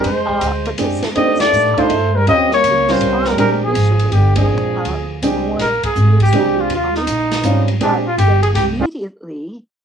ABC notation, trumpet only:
X:1
M:3/4
L:1/8
Q:"Swing" 1/4=162
K:Bbmix
V:1 name="Trumpet"
c4 z2 | e d2 c2 B | e _d2 c2 B | B A3 G A- |
A4 z2 | B A2 G2 F | F E4 z | D F G A G F |]